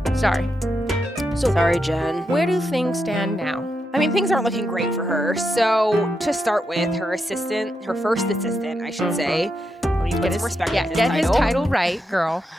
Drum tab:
HH |xxxxxxx|-------|-------|-------|
SD |-o-o-o-|-------|-------|-------|
BD |o------|-------|-------|-------|

HH |-------|xxxxxxx|
SD |-------|---oo--|
BD |-------|o----o-|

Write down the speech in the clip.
Sorry. So Sorry, Jen. Where do things stand now? I mean, things aren't looking great for her. So, to start with, her assistant, her first assistant, I should say, let me put Get some his- respect yeah, in his get title. his title right, girl.